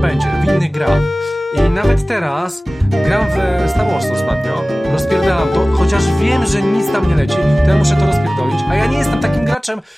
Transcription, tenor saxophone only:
0, 0, Header, 1, 2, 480
1, 0, Start_track
1, 0, Tempo, 545504
1, 424, Time_signature, 4, 2, 24, 8
1, 8402, End_track
2, 0, Start_track
2, 0, Title_t, "Tenor saxophone"
2, 0, Program_c, 0, 66
2, 651, Note_on_c, 0, 70, 106
2, 1392, Note_on_c, 0, 69, 90
2, 1405, Note_off_c, 0, 70, 0
2, 1621, Note_on_c, 0, 67, 75
2, 1634, Note_off_c, 0, 69, 0
2, 1860, Note_on_c, 0, 65, 70
2, 1873, Note_off_c, 0, 67, 0
2, 2342, Note_off_c, 0, 65, 0
2, 4488, Note_on_c, 0, 69, 91
2, 4590, Note_off_c, 0, 69, 0
2, 4595, Note_on_c, 0, 67, 83
2, 4656, Note_off_c, 0, 67, 0
2, 4734, Note_on_c, 0, 69, 96
2, 4961, Note_off_c, 0, 69, 0
2, 4976, Note_on_c, 0, 69, 85
2, 5079, Note_off_c, 0, 69, 0
2, 5084, Note_on_c, 0, 67, 78
2, 5204, Note_off_c, 0, 67, 0
2, 5223, Note_on_c, 0, 67, 87
2, 5452, Note_on_c, 0, 69, 85
2, 5465, Note_off_c, 0, 67, 0
2, 5698, Note_on_c, 0, 67, 81
2, 5711, Note_off_c, 0, 69, 0
2, 6300, Note_off_c, 0, 67, 0
2, 8402, End_track
0, 0, End_of_file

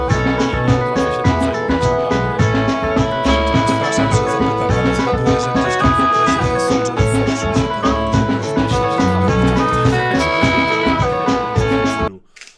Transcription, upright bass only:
0, 0, Header, 1, 2, 480
1, 0, Start_track
1, 0, Key_signature, 3, "major"
1, 0, Tempo, 572519
1, 90, Time_signature, 4, 2, 24, 8
1, 10126, End_track
2, 0, Start_track
2, 0, Title_t, "Upright bass"
2, 0, Program_c, 0, 32
2, 92, Note_on_c, 0, 35, 84
2, 286, Note_off_c, 0, 35, 0
2, 439, Note_on_c, 0, 47, 89
2, 734, Note_off_c, 0, 47, 0
2, 798, Note_on_c, 0, 39, 76
2, 904, Note_off_c, 0, 39, 0
2, 1048, Note_on_c, 0, 40, 89
2, 1244, Note_off_c, 0, 40, 0
2, 1409, Note_on_c, 0, 40, 77
2, 1606, Note_off_c, 0, 40, 0
2, 1769, Note_on_c, 0, 35, 78
2, 1870, Note_off_c, 0, 35, 0
2, 2007, Note_on_c, 0, 33, 91
2, 2203, Note_off_c, 0, 33, 0
2, 2364, Note_on_c, 0, 40, 75
2, 2564, Note_off_c, 0, 40, 0
2, 2721, Note_on_c, 0, 37, 79
2, 2920, Note_off_c, 0, 37, 0
2, 2966, Note_on_c, 0, 45, 86
2, 3163, Note_off_c, 0, 45, 0
2, 3326, Note_on_c, 0, 33, 82
2, 3524, Note_off_c, 0, 33, 0
2, 3684, Note_on_c, 0, 33, 77
2, 3882, Note_off_c, 0, 33, 0
2, 3928, Note_on_c, 0, 35, 86
2, 4124, Note_off_c, 0, 35, 0
2, 4295, Note_on_c, 0, 47, 84
2, 4584, Note_off_c, 0, 47, 0
2, 4648, Note_on_c, 0, 39, 80
2, 4750, Note_off_c, 0, 39, 0
2, 4891, Note_on_c, 0, 40, 82
2, 5086, Note_off_c, 0, 40, 0
2, 5255, Note_on_c, 0, 40, 77
2, 5450, Note_off_c, 0, 40, 0
2, 5615, Note_on_c, 0, 34, 75
2, 5714, Note_off_c, 0, 34, 0
2, 5857, Note_on_c, 0, 33, 90
2, 6049, Note_off_c, 0, 33, 0
2, 6225, Note_on_c, 0, 40, 77
2, 6416, Note_off_c, 0, 40, 0
2, 6579, Note_on_c, 0, 37, 76
2, 6770, Note_off_c, 0, 37, 0
2, 6822, Note_on_c, 0, 45, 85
2, 7012, Note_off_c, 0, 45, 0
2, 7187, Note_on_c, 0, 33, 79
2, 7377, Note_off_c, 0, 33, 0
2, 7542, Note_on_c, 0, 42, 83
2, 7732, Note_off_c, 0, 42, 0
2, 7780, Note_on_c, 0, 35, 87
2, 7971, Note_off_c, 0, 35, 0
2, 8145, Note_on_c, 0, 47, 82
2, 8430, Note_off_c, 0, 47, 0
2, 8500, Note_on_c, 0, 39, 79
2, 8596, Note_off_c, 0, 39, 0
2, 8741, Note_on_c, 0, 40, 82
2, 8931, Note_off_c, 0, 40, 0
2, 9101, Note_on_c, 0, 40, 80
2, 9293, Note_off_c, 0, 40, 0
2, 9452, Note_on_c, 0, 34, 79
2, 9552, Note_off_c, 0, 34, 0
2, 9693, Note_on_c, 0, 33, 86
2, 9887, Note_off_c, 0, 33, 0
2, 10061, Note_on_c, 0, 40, 80
2, 10126, Note_off_c, 0, 40, 0
2, 10126, End_track
0, 0, End_of_file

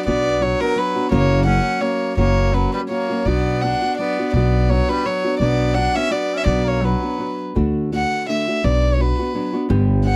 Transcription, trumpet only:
0, 0, Header, 1, 2, 480
1, 0, Start_track
1, 0, Key_signature, 2, "minor"
1, 0, Tempo, 355240
1, 85, Time_signature, 3, 2, 24, 8
1, 8726, Tempo, 364742
1, 11126, Tempo, 355030
1, 13656, End_track
2, 0, Start_track
2, 0, Title_t, "Trumpet"
2, 0, Program_c, 0, 56
2, 74, Note_on_c, 0, 59, 65
2, 579, Note_on_c, 0, 54, 70
2, 599, Note_off_c, 0, 59, 0
2, 830, Note_off_c, 0, 54, 0
2, 830, Note_on_c, 0, 54, 76
2, 1034, Note_off_c, 0, 54, 0
2, 1034, Note_on_c, 0, 54, 67
2, 1473, Note_off_c, 0, 54, 0
2, 1481, Note_on_c, 0, 58, 78
2, 1939, Note_off_c, 0, 58, 0
2, 1967, Note_on_c, 0, 61, 81
2, 2465, Note_on_c, 0, 58, 66
2, 2485, Note_off_c, 0, 61, 0
2, 2919, Note_off_c, 0, 58, 0
2, 2927, Note_on_c, 0, 58, 63
2, 3417, Note_on_c, 0, 54, 67
2, 3437, Note_off_c, 0, 58, 0
2, 3688, Note_off_c, 0, 54, 0
2, 3696, Note_on_c, 0, 55, 56
2, 3800, Note_off_c, 0, 55, 0
2, 3911, Note_on_c, 0, 58, 60
2, 4427, Note_on_c, 0, 59, 59
2, 4447, Note_off_c, 0, 58, 0
2, 4914, Note_on_c, 0, 62, 73
2, 4934, Note_off_c, 0, 59, 0
2, 5395, Note_off_c, 0, 62, 0
2, 5408, Note_on_c, 0, 59, 69
2, 5846, Note_off_c, 0, 59, 0
2, 5878, Note_on_c, 0, 59, 60
2, 6364, Note_on_c, 0, 54, 67
2, 6384, Note_off_c, 0, 59, 0
2, 6631, Note_on_c, 0, 55, 71
2, 6651, Note_off_c, 0, 54, 0
2, 6850, Note_on_c, 0, 54, 65
2, 6871, Note_off_c, 0, 55, 0
2, 7291, Note_off_c, 0, 54, 0
2, 7299, Note_on_c, 0, 59, 64
2, 7773, Note_on_c, 0, 62, 76
2, 7793, Note_off_c, 0, 59, 0
2, 8039, Note_on_c, 0, 61, 68
2, 8060, Note_off_c, 0, 62, 0
2, 8253, Note_on_c, 0, 59, 58
2, 8274, Note_off_c, 0, 61, 0
2, 8569, Note_on_c, 0, 61, 60
2, 8590, Note_off_c, 0, 59, 0
2, 8721, Note_off_c, 0, 61, 0
2, 8729, Note_on_c, 0, 59, 60
2, 8975, Note_on_c, 0, 58, 64
2, 8995, Note_off_c, 0, 59, 0
2, 9199, Note_on_c, 0, 54, 57
2, 9218, Note_off_c, 0, 58, 0
2, 9952, Note_off_c, 0, 54, 0
2, 13656, End_track
0, 0, End_of_file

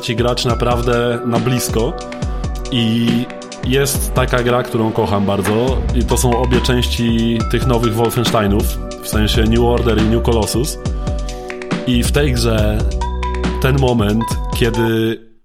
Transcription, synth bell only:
0, 0, Header, 1, 2, 480
1, 0, Start_track
1, 0, Key_signature, 2, "minor"
1, 0, Tempo, 431655
1, 552, Time_signature, 4, 2, 24, 8
1, 16545, End_track
2, 0, Start_track
2, 0, Title_t, "Synth bell"
2, 0, Program_c, 0, 98
2, 550, Note_on_c, 0, 88, 90
2, 920, Note_off_c, 0, 88, 0
2, 1029, Note_on_c, 0, 88, 87
2, 1706, Note_off_c, 0, 88, 0
2, 6788, Note_on_c, 0, 83, 89
2, 7007, Note_off_c, 0, 83, 0
2, 7028, Note_on_c, 0, 83, 87
2, 7398, Note_off_c, 0, 83, 0
2, 8229, Note_on_c, 0, 88, 93
2, 8599, Note_off_c, 0, 88, 0
2, 8710, Note_on_c, 0, 88, 90
2, 9386, Note_off_c, 0, 88, 0
2, 14470, Note_on_c, 0, 83, 93
2, 14689, Note_off_c, 0, 83, 0
2, 14708, Note_on_c, 0, 83, 95
2, 15079, Note_off_c, 0, 83, 0
2, 15800, Note_on_c, 0, 83, 92
2, 16151, Note_off_c, 0, 83, 0
2, 16391, Note_on_c, 0, 81, 90
2, 16545, Note_off_c, 0, 81, 0
2, 16545, End_track
0, 0, End_of_file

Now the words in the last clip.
ci grać naprawdę na blisko i jest taka gra, którą kocham bardzo i to są obie części tych nowych Wolfensteinów, w sensie New Order i New Colossus. I w tej grze ten moment, kiedy